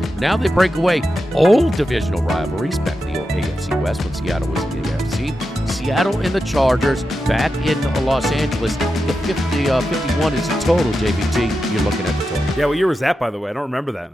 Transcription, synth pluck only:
0, 0, Header, 1, 2, 480
1, 0, Start_track
1, 0, Tempo, 566038
1, 30, Time_signature, 4, 2, 24, 8
1, 11444, End_track
2, 0, Start_track
2, 0, Title_t, "Synth pluck"
2, 0, Program_c, 0, 84
2, 0, Note_on_c, 0, 62, 88
2, 0, Note_on_c, 0, 64, 87
2, 0, Note_on_c, 0, 68, 97
2, 559, Note_off_c, 0, 62, 0
2, 560, Note_off_c, 0, 64, 0
2, 561, Note_off_c, 0, 68, 0
2, 1227, Note_on_c, 0, 62, 83
2, 1228, Note_on_c, 0, 64, 76
2, 1231, Note_on_c, 0, 68, 95
2, 1696, Note_off_c, 0, 62, 0
2, 1697, Note_off_c, 0, 64, 0
2, 1698, Note_off_c, 0, 68, 0
2, 1947, Note_on_c, 0, 62, 90
2, 1949, Note_on_c, 0, 64, 76
2, 1951, Note_on_c, 0, 66, 95
2, 2577, Note_off_c, 0, 62, 0
2, 2578, Note_off_c, 0, 64, 0
2, 2579, Note_off_c, 0, 66, 0
2, 3147, Note_on_c, 0, 62, 81
2, 3149, Note_on_c, 0, 64, 75
2, 3151, Note_on_c, 0, 66, 91
2, 3616, Note_off_c, 0, 62, 0
2, 3617, Note_off_c, 0, 64, 0
2, 3618, Note_off_c, 0, 66, 0
2, 3866, Note_on_c, 0, 61, 88
2, 3869, Note_on_c, 0, 64, 80
2, 3870, Note_on_c, 0, 69, 97
2, 4497, Note_off_c, 0, 61, 0
2, 4498, Note_off_c, 0, 64, 0
2, 4498, Note_off_c, 0, 69, 0
2, 5067, Note_on_c, 0, 61, 81
2, 5069, Note_on_c, 0, 64, 77
2, 5071, Note_on_c, 0, 69, 93
2, 5536, Note_off_c, 0, 61, 0
2, 5537, Note_off_c, 0, 64, 0
2, 5538, Note_off_c, 0, 69, 0
2, 5788, Note_on_c, 0, 59, 88
2, 5790, Note_on_c, 0, 62, 84
2, 5792, Note_on_c, 0, 69, 101
2, 6417, Note_off_c, 0, 59, 0
2, 6419, Note_off_c, 0, 62, 0
2, 6420, Note_off_c, 0, 69, 0
2, 6987, Note_on_c, 0, 59, 87
2, 6989, Note_on_c, 0, 62, 82
2, 6991, Note_on_c, 0, 69, 94
2, 7456, Note_off_c, 0, 59, 0
2, 7457, Note_off_c, 0, 62, 0
2, 7458, Note_off_c, 0, 69, 0
2, 7466, Note_on_c, 0, 62, 93
2, 7468, Note_on_c, 0, 64, 88
2, 7470, Note_on_c, 0, 68, 107
2, 8239, Note_off_c, 0, 62, 0
2, 8240, Note_off_c, 0, 64, 0
2, 8241, Note_off_c, 0, 68, 0
2, 8906, Note_on_c, 0, 62, 90
2, 8908, Note_on_c, 0, 64, 74
2, 8910, Note_on_c, 0, 68, 91
2, 9376, Note_off_c, 0, 62, 0
2, 9377, Note_off_c, 0, 64, 0
2, 9378, Note_off_c, 0, 68, 0
2, 9626, Note_on_c, 0, 62, 86
2, 9628, Note_on_c, 0, 64, 82
2, 9630, Note_on_c, 0, 66, 100
2, 10256, Note_off_c, 0, 62, 0
2, 10257, Note_off_c, 0, 64, 0
2, 10258, Note_off_c, 0, 66, 0
2, 11444, End_track
0, 0, End_of_file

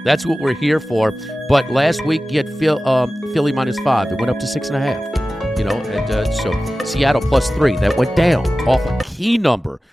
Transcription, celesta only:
0, 0, Header, 1, 2, 480
1, 0, Start_track
1, 0, Tempo, 550459
1, 653, Time_signature, 4, 2, 24, 8
1, 7874, End_track
2, 0, Start_track
2, 0, Title_t, "Celesta"
2, 0, Program_c, 0, 8
2, 843, Control_c, 0, 64, 127
2, 1125, Note_on_c, 0, 75, 63
2, 1357, Note_off_c, 0, 75, 0
2, 1608, Note_on_c, 0, 68, 87
2, 1839, Note_off_c, 0, 68, 0
2, 2334, Note_on_c, 0, 75, 65
2, 2562, Note_off_c, 0, 75, 0
2, 2583, Control_c, 0, 64, 0
2, 2740, Control_c, 0, 64, 127
2, 2813, Note_on_c, 0, 68, 87
2, 3041, Note_off_c, 0, 68, 0
2, 3530, Note_on_c, 0, 76, 79
2, 3760, Note_off_c, 0, 76, 0
2, 4020, Note_on_c, 0, 68, 69
2, 4245, Note_off_c, 0, 68, 0
2, 4255, Note_on_c, 0, 76, 66
2, 4482, Note_off_c, 0, 76, 0
2, 4500, Note_on_c, 0, 69, 94
2, 4505, Control_c, 0, 64, 0
2, 4649, Control_c, 0, 64, 127
2, 4725, Note_off_c, 0, 69, 0
2, 5209, Note_on_c, 0, 76, 73
2, 5439, Note_off_c, 0, 76, 0
2, 5685, Note_on_c, 0, 69, 104
2, 5917, Note_off_c, 0, 69, 0
2, 6409, Note_on_c, 0, 75, 81
2, 6425, Control_c, 0, 64, 0
2, 6577, Control_c, 0, 64, 127
2, 6639, Note_off_c, 0, 75, 0
2, 6888, Note_on_c, 0, 69, 107
2, 7118, Note_off_c, 0, 69, 0
2, 7614, Note_on_c, 0, 75, 76
2, 7841, Note_off_c, 0, 75, 0
2, 7874, End_track
0, 0, End_of_file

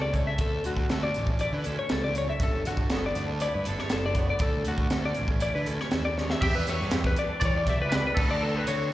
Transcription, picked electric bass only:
0, 0, Header, 1, 2, 480
1, 0, Start_track
1, 0, Key_signature, 2, "major"
1, 0, Tempo, 500835
1, 385, Time_signature, 4, 2, 24, 8
1, 8561, End_track
2, 0, Start_track
2, 0, Title_t, "Picked electric bass"
2, 0, Program_c, 0, 34
2, 0, Note_on_c, 0, 37, 77
2, 305, Note_off_c, 0, 37, 0
2, 371, Note_on_c, 0, 38, 77
2, 572, Note_off_c, 0, 38, 0
2, 623, Note_on_c, 0, 38, 78
2, 819, Note_off_c, 0, 38, 0
2, 871, Note_on_c, 0, 38, 91
2, 1064, Note_off_c, 0, 38, 0
2, 1117, Note_on_c, 0, 33, 71
2, 1405, Note_off_c, 0, 33, 0
2, 1460, Note_on_c, 0, 50, 78
2, 1560, Note_off_c, 0, 50, 0
2, 1599, Note_on_c, 0, 38, 75
2, 1691, Note_off_c, 0, 38, 0
2, 1833, Note_on_c, 0, 37, 81
2, 2221, Note_off_c, 0, 37, 0
2, 2303, Note_on_c, 0, 31, 76
2, 2500, Note_off_c, 0, 31, 0
2, 2546, Note_on_c, 0, 31, 84
2, 2742, Note_off_c, 0, 31, 0
2, 2792, Note_on_c, 0, 31, 84
2, 2986, Note_off_c, 0, 31, 0
2, 3019, Note_on_c, 0, 38, 69
2, 3315, Note_off_c, 0, 38, 0
2, 3404, Note_on_c, 0, 43, 89
2, 3496, Note_off_c, 0, 43, 0
2, 3518, Note_on_c, 0, 31, 75
2, 3612, Note_off_c, 0, 31, 0
2, 3756, Note_on_c, 0, 30, 74
2, 4143, Note_off_c, 0, 30, 0
2, 4214, Note_on_c, 0, 38, 85
2, 4416, Note_off_c, 0, 38, 0
2, 4467, Note_on_c, 0, 38, 77
2, 4663, Note_off_c, 0, 38, 0
2, 4702, Note_on_c, 0, 38, 82
2, 4900, Note_off_c, 0, 38, 0
2, 4967, Note_on_c, 0, 33, 76
2, 5253, Note_off_c, 0, 33, 0
2, 5323, Note_on_c, 0, 50, 90
2, 5415, Note_off_c, 0, 50, 0
2, 5453, Note_on_c, 0, 38, 83
2, 5541, Note_off_c, 0, 38, 0
2, 5687, Note_on_c, 0, 39, 81
2, 6070, Note_off_c, 0, 39, 0
2, 6148, Note_on_c, 0, 40, 96
2, 6246, Note_off_c, 0, 40, 0
2, 6278, Note_on_c, 0, 40, 70
2, 6372, Note_off_c, 0, 40, 0
2, 6410, Note_on_c, 0, 40, 75
2, 6499, Note_off_c, 0, 40, 0
2, 6520, Note_on_c, 0, 43, 79
2, 6613, Note_off_c, 0, 43, 0
2, 6640, Note_on_c, 0, 40, 91
2, 6830, Note_off_c, 0, 40, 0
2, 7109, Note_on_c, 0, 52, 81
2, 7206, Note_off_c, 0, 52, 0
2, 7229, Note_on_c, 0, 40, 91
2, 7326, Note_off_c, 0, 40, 0
2, 7350, Note_on_c, 0, 35, 93
2, 7446, Note_off_c, 0, 35, 0
2, 7480, Note_on_c, 0, 37, 91
2, 7669, Note_off_c, 0, 37, 0
2, 7827, Note_on_c, 0, 38, 92
2, 8216, Note_off_c, 0, 38, 0
2, 8320, Note_on_c, 0, 50, 77
2, 8561, Note_off_c, 0, 50, 0
2, 8561, End_track
0, 0, End_of_file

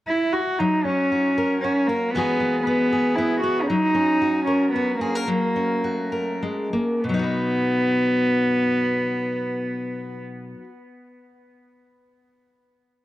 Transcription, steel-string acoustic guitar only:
0, 0, Header, 1, 2, 480
1, 0, Start_track
1, 0, Key_signature, 5, "major"
1, 0, Tempo, 516351
1, 548, Time_signature, 3, 2, 24, 8
1, 3910, Tempo, 542495
1, 5350, Tempo, 597610
1, 6310, Tempo, 627615
1, 10913, End_track
2, 0, Start_track
2, 0, Title_t, "Steel-string acoustic guitar"
2, 0, Program_c, 0, 25
2, 558, Note_on_c, 0, 54, 66
2, 788, Note_on_c, 0, 61, 53
2, 1038, Note_on_c, 0, 66, 49
2, 1280, Note_on_c, 0, 70, 54
2, 1522, Note_off_c, 0, 66, 0
2, 1526, Note_on_c, 0, 66, 55
2, 1746, Note_off_c, 0, 70, 0
2, 1757, Note_on_c, 0, 70, 55
2, 1959, Note_off_c, 0, 61, 0
2, 1964, Note_off_c, 0, 70, 0
2, 1994, Note_on_c, 0, 52, 62
2, 1995, Note_off_c, 0, 54, 0
2, 1999, Note_on_c, 0, 56, 52
2, 2003, Note_on_c, 0, 59, 53
2, 2011, Note_off_c, 0, 66, 0
2, 2015, Note_on_c, 0, 66, 58
2, 2025, Note_on_c, 0, 68, 63
2, 2218, Note_off_c, 0, 56, 0
2, 2229, Note_on_c, 0, 56, 55
2, 2469, Note_off_c, 0, 59, 0
2, 2480, Note_on_c, 0, 59, 54
2, 2708, Note_off_c, 0, 68, 0
2, 2719, Note_on_c, 0, 68, 57
2, 2946, Note_off_c, 0, 59, 0
2, 2958, Note_on_c, 0, 59, 58
2, 3181, Note_off_c, 0, 59, 0
2, 3193, Note_on_c, 0, 59, 55
2, 3400, Note_off_c, 0, 56, 0
2, 3403, Note_off_c, 0, 52, 0
2, 3430, Note_off_c, 0, 59, 0
2, 3434, Note_off_c, 0, 68, 0
2, 3437, Note_on_c, 0, 54, 66
2, 3668, Note_on_c, 0, 61, 57
2, 3917, Note_off_c, 0, 66, 0
2, 3920, Note_on_c, 0, 66, 54
2, 4146, Note_on_c, 0, 70, 52
2, 4393, Note_off_c, 0, 66, 0
2, 4397, Note_on_c, 0, 66, 58
2, 4616, Note_off_c, 0, 70, 0
2, 4623, Note_on_c, 0, 68, 62
2, 4747, Note_off_c, 0, 68, 0
2, 4747, Note_on_c, 0, 70, 47
2, 4826, Note_off_c, 0, 61, 0
2, 4852, Note_off_c, 0, 54, 0
2, 4856, Note_on_c, 0, 54, 66
2, 4862, Note_off_c, 0, 70, 0
2, 5107, Note_on_c, 0, 61, 57
2, 5353, Note_off_c, 0, 66, 0
2, 5356, Note_on_c, 0, 66, 53
2, 5581, Note_on_c, 0, 70, 55
2, 5818, Note_off_c, 0, 54, 0
2, 5825, Note_on_c, 0, 56, 59
2, 6064, Note_off_c, 0, 56, 0
2, 6069, Note_on_c, 0, 58, 55
2, 6279, Note_off_c, 0, 70, 0
2, 6283, Note_off_c, 0, 61, 0
2, 6283, Note_off_c, 0, 66, 0
2, 6314, Note_off_c, 0, 58, 0
2, 6317, Note_on_c, 0, 47, 59
2, 6357, Note_on_c, 0, 54, 56
2, 6394, Note_on_c, 0, 63, 55
2, 6434, Note_on_c, 0, 66, 54
2, 6467, Note_on_c, 0, 71, 50
2, 8994, Note_off_c, 0, 47, 0
2, 9034, Note_off_c, 0, 54, 0
2, 9071, Note_off_c, 0, 63, 0
2, 9110, Note_off_c, 0, 66, 0
2, 9144, Note_off_c, 0, 71, 0
2, 10913, End_track
0, 0, End_of_file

